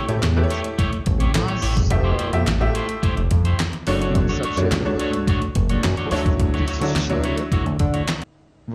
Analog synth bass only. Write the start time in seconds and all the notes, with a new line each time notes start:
0.09 A2
0.23 E2
1.07 A1
1.35 A2
1.63 A1
1.77 F#1
1.91 F1
2.33 F2
2.47 A1
3.17 F1
3.31 F2
3.87 F#1
4.57 F#2
4.71 C#2
5.56 F#1
5.83 F#2
6.12 D2
6.26 D#2
6.39 D2
6.81 D3
6.95 D2
7.66 D2
7.80 D3